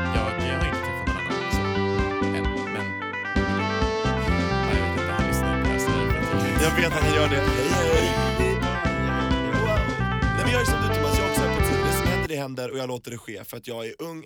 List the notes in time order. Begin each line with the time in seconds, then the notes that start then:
Already playing: F2 F3 F4
0.04 G4, snare
0.15 kick, snare
0.28 A4
0.37 F2 E3 E4 F4 A4, snare
0.50 G4
0.61 F3 F4, kick, snare
0.72 A4, snare
0.83 C3 B4
1.07 C5, kick, snare
1.19 B4
1.30 G3 F4 G4 A4, snare
1.41 B4
1.52 G2, kick, snare
1.65 A4
1.75 G2 D4 B4
1.99 D4 C5, kick, snare
2.11 D5
2.21 G2 B3 B4, snare
2.44 D4 B4, kick
2.56 snare
2.66 G2 A4
2.79 B4, snare
3.02 A4
3.13 B4
3.25 G4
3.35 G2 G3 B3 D4 G4, muted nylon-string guitar stroke, kick, snare, crash
3.47 G2, snare
3.59 A3 A4
3.70 G4
3.81 A4, kick, snare
4.04 C2 B3 D4 G4, snare
4.17 B4
4.27 F2 F3 G3 F4 G4 A4, kick
4.39 snare
4.51 C2 G4
4.62 A4, snare
4.73 F2 B4, kick, snare
4.96 D3 F3 F4 A4, snare
5.09 G4
5.18 C2 C3 E3 C4 E4 A4, kick, snare
5.31 C2, snare
5.43 G4
5.53 A4
5.65 G3 G4 B4, kick, snare
5.87 A1 E4 C5, snare
5.98 B4
6.10 E3 C4 E4 A4, kick
6.22 snare
6.32 G2 G4
6.44 A4
6.55 D2 G2 C4 G4, kick, snare
6.79 G4 B4, snare
6.91 C5
7.01 G1 G2 G3 D4 G4, kick, snare
7.14 G1
7.24 G3 G4 A4
7.37 G4
7.47 A4, kick, snare
7.70 E1 B3 D4 G4, snare
7.83 B4
7.91 F1 A3 F4 A4, muted nylon-string guitar stroke, kick, snare
8.05 snare
8.17 C2 G4
8.29 A4
8.39 B1 B4, kick, snare
8.60 F3 F4 A4, snare
8.75 G4
8.82 C2 C3 E3 C4 E4 A4, kick, snare
8.97 C2
9.09 G4
9.20 A4, snare
9.31 B4, kick, snare
9.53 A1 C5, muted nylon-string guitar stroke, snare
9.66 B4
9.76 A4 C5, kick
9.88 snare
9.99 B1 G4
10.12 A4
10.22 A1 B2 G4, kick, snare
10.45 G1 A2 B4, snare
10.56 C5
10.67 G1 G2 G3 B3 D4 G4, kick, snare
10.80 G1, snare
10.89 A3 A4
11.13 D3 A4, kick, snare
11.36 C2 G4, muted nylon-string guitar stroke, snare
11.49 B4
11.58 F1 F3 G3 F4 G4 A4, kick
11.71 snare
11.83 C2 G4
11.94 A4
12.05 B1 B4, kick, snare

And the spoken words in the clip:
Jag eh, har inte träffat någon annan så, Mm. än. Men, nej, men gud. Ja, jag vet inte, han lyssnar ju på det här så det är fett jobbigt. Jag vet att han gör det, hej hej! Pip. Oj, oj, oj. oj. Wow. Nej men Ja. jag är som du Thomas, jag är också öppet sinne. Det som händer det händer och jag låter det ske för att jag är ung